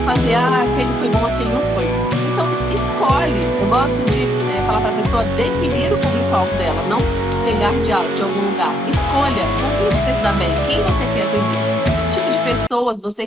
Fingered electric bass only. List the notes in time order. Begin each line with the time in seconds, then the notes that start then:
0.15 E3
0.66 C2
1.14 B1
1.63 A1
2.12 B2
2.60 B1
3.10 B1
3.59 A1
4.08 B2
4.57 G1
5.05 F#1
5.55 E1
6.03 F#2
6.51 F#1
7.00 F#1
7.49 E1
8.94 E1
9.43 G#1
9.91 B1
10.24 C#2
10.72 G#1
10.88 A1
11.36 A2
11.86 E2
12.51 G#1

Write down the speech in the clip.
fazer, ah, aquele foi bom, aquele não foi. Então, escolhe. Eu gosto de é, falar para a pessoa definir o público-alvo dela, não pegar de, de algum lugar. Escolha uhum. com quem você se dá bem, quem você quer atender que tipo de pessoas você